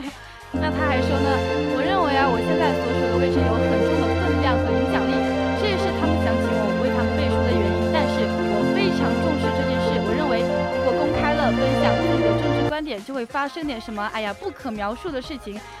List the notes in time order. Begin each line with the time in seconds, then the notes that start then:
0.54 F2 A3 A4 C5 F5 A5
0.79 C5
1.01 A#4
1.25 C5
1.49 D4 A4
1.73 C5
1.97 C4 A4 C5 F5 A5
2.20 F4
2.46 C5
2.69 D5
2.92 F4 C5
3.14 F4
3.36 F2 E4 A#4 C5 E5 G5
3.57 C5
3.80 A#4
4.00 C5
4.22 D4 A#4
4.44 C5
4.66 C4 A#4 C5 E5 G5
4.91 G4
5.12 C5
5.34 D5
5.57 A#3 C5
5.79 G4
5.99 F2 A3 C5 F5
6.23 C5
6.44 A#4
6.65 C5
6.87 A4
7.09 C5
7.31 A4
7.51 F4
7.74 C5
7.95 D5
8.15 C5
8.38 F4
8.60 C3
8.80 C5
9.00 A#4
9.23 C5
9.43 A4
9.63 C5
9.86 A4
10.07 F4
10.27 C5
10.49 D5
10.72 C5
10.92 F4
11.13 A#1 A#2 A#3 A#4 D5 F5
11.37 D5
11.58 C5
11.80 D5
11.99 E4 F4
12.22 D5
12.42 D4 F4 A#4 D5 F5
12.65 D4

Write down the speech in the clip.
那他还说呢，我认为啊，我现在所处的位置有很重的分量和影响力，这也是他们想请我为他们背书的原因。但是我非常重视这件事，我认为如果公开了分享自己的政治观点，就会发生点什么，哎呀，不可描述的事情。